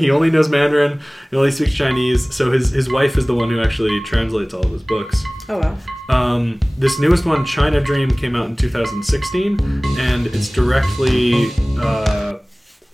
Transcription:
1.66 kick loud
1.91 high woodblock medium
2.15 kick loud
2.65 kick loud
2.90 high woodblock medium
3.15 kick medium
3.40 high woodblock medium
3.64 kick loud
3.89 high woodblock medium
4.14 kick loud
4.63 kick loud
4.89 high woodblock medium
5.13 kick loud
5.25 high woodblock medium
5.63 kick loud
5.88 high woodblock medium
6.12 kick loud
6.62 kick loud
6.87 high woodblock medium
7.11 kick loud
7.36 high woodblock medium
7.60 kick loud
7.73 kick medium
7.85 high woodblock medium
8.10 kick loud
8.60 kick loud
8.85 high woodblock medium
9.09 kick loud
9.22 high woodblock medium
9.59 9.80 C#2 medium
9.59 kick loud
9.84 9.94 C#2 medium
9.84 open hi-hat medium
9.84 high woodblock medium
10.08 kick loud
10.08 clap medium
10.33 10.44 G#2 medium
10.33 open hi-hat medium
10.58 10.85 C#2 medium
10.58 kick loud
10.83 10.94 G#2 medium
10.83 open hi-hat medium
10.83 high woodblock medium
10.96 11.06 G#2 soft
11.08 11.19 G#2 medium
11.08 kick loud
11.08 clap loud
11.32 11.43 C#3 medium
11.32 open hi-hat medium
11.32 high woodblock medium
11.58 11.78 C#2 loud
11.58 kick loud
11.82 11.93 C#2 medium
11.82 open hi-hat medium
11.82 high woodblock medium
12.07 kick loud
12.07 clap loud
12.20 clap soft

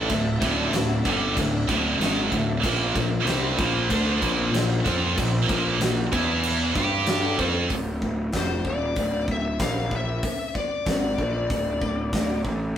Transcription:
0.00 0.10 A3 loud
0.00 2.59 D4 medium
0.00 2.59 E5 loud
0.00 2.59 A5 medium
0.09 0.40 D1 medium
0.09 0.35 D2 medium
0.09 0.36 A2 medium
0.09 kick loud
0.09 crash medium
0.40 0.70 D1 loud
0.40 0.72 D2 medium
0.40 0.73 A2 loud
0.40 0.73 D3 loud
0.40 kick loud
0.40 crash medium
0.71 1.02 D1 medium
0.71 1.00 D2 medium
0.71 0.99 A2 medium
0.71 snare loud
0.71 crash medium
1.05 1.35 G1 loud
1.05 1.35 G2 loud
1.05 1.36 D3 loud
1.05 1.36 G3 loud
1.05 kick loud
1.05 crash medium
1.35 1.66 D1 medium
1.35 1.62 D2 medium
1.35 1.62 A2 medium
1.35 kick loud
1.35 crash medium
1.68 1.98 D1 loud
1.68 1.99 D2 medium
1.68 2.00 A2 loud
1.68 2.00 D3 medium
1.68 kick loud
1.68 crash medium
1.98 2.29 G#1 loud
1.98 2.31 G#2 medium
1.98 2.31 D#3 medium
1.98 2.32 G#3 loud
1.98 snare loud
1.98 crash medium
2.31 2.61 D1 medium
2.31 2.57 D2 medium
2.31 2.58 A2 medium
2.31 kick medium
2.31 crash medium
2.62 2.93 A#1 medium
2.62 2.93 A#2 loud
2.62 6.08 A#2 medium
2.62 2.94 F3 loud
2.62 2.94 A#3 loud
2.62 6.08 F4 medium
2.62 6.08 C5 loud
2.62 kick loud
2.62 crash medium
2.95 3.24 A#1 medium
2.95 3.21 A#2 medium
2.95 3.21 F3 medium
2.95 kick loud
2.95 crash medium
3.25 3.55 C2 medium
3.25 3.58 C3 medium
3.25 3.58 G3 loud
3.25 3.58 C4 loud
3.25 snare loud
3.25 crash medium
3.58 3.88 A#1 loud
3.58 3.90 A#2 medium
3.58 3.90 F3 medium
3.58 3.90 A#3 medium
3.58 kick loud
3.58 crash medium
3.89 4.19 D2 loud
3.89 4.21 D3 loud
3.89 4.22 A3 loud
3.89 4.22 D4 loud
3.89 kick loud
3.89 crash medium
4.21 4.51 A#1 medium
4.21 4.52 A#2 medium
4.21 4.53 F3 loud
4.21 4.53 A#3 loud
4.21 kick loud
4.21 crash medium
4.52 4.82 A#1 medium
4.52 4.79 A#2 medium
4.52 4.79 F3 medium
4.52 snare loud
4.52 crash medium
4.86 5.15 F2 medium
4.86 5.16 F3 medium
4.86 5.17 C4 loud
4.86 5.17 F4 loud
4.86 kick loud
4.86 crash medium
5.17 5.46 A#1 medium
5.17 5.42 A#2 medium
5.17 5.43 F3 medium
5.17 kick loud
5.17 crash medium
5.49 5.78 A#1 medium
5.49 5.79 A#2 medium
5.49 5.80 F3 loud
5.49 5.80 A#3 loud
5.49 kick loud
5.49 crash medium
5.79 6.09 A#1 medium
5.79 6.07 A#2 medium
5.79 6.07 F3 medium
5.79 snare loud
5.79 crash medium
6.12 6.71 E2 medium
6.12 6.74 E3 medium
6.12 6.75 E3 medium
6.12 6.74 B3 medium
6.12 6.76 B3 medium
6.12 6.75 E4 medium
6.12 6.77 E4 medium
6.12 kick loud
6.12 crash medium
6.43 crash medium
6.75 7.35 G2 medium
6.75 7.38 G3 medium
6.75 7.37 D4 medium
6.75 7.38 D4 medium
6.75 7.39 G4 loud
6.75 7.38 A4 medium
6.75 kick loud
6.75 crash medium
7.06 snare loud
7.06 crash medium
7.38 7.67 F2 loud
7.38 7.70 F3 medium
7.38 7.70 C4 loud
7.38 7.70 F4 medium
7.38 kick loud
7.38 crash medium
7.70 7.99 D1 medium
7.70 kick loud
7.70 open hi-hat medium
8.01 8.31 D1 medium
8.01 kick medium
8.33 8.63 F1 medium
8.33 kick medium
8.33 snare loud
8.33 open hi-hat medium
8.37 8.65 C5 medium
8.64 8.94 D#1 loud
8.64 9.25 D5 medium
8.64 kick medium
8.96 9.26 D1 medium
8.96 kick loud
8.96 open hi-hat medium
9.28 9.57 D1 loud
9.28 9.61 E5 medium
9.28 kick medium
9.59 10.19 A#1 medium
9.59 9.93 F5 loud
9.59 kick loud
9.59 snare loud
9.59 open hi-hat medium
9.91 kick medium
9.96 10.55 E5 medium
10.23 kick loud
10.23 open hi-hat medium
10.55 12.41 D5 medium
10.55 kick medium
10.86 11.16 G#1 medium
10.86 kick loud
10.86 snare loud
10.86 open hi-hat medium
11.18 11.47 A#1 loud
11.18 kick medium
11.50 11.79 D1 medium
11.50 kick loud
11.50 open hi-hat medium
11.81 12.10 D1 medium
11.81 kick medium
12.12 12.42 D1 medium
12.12 kick loud
12.12 snare loud
12.12 open hi-hat medium
12.44 12.74 A1 loud
12.44 kick medium

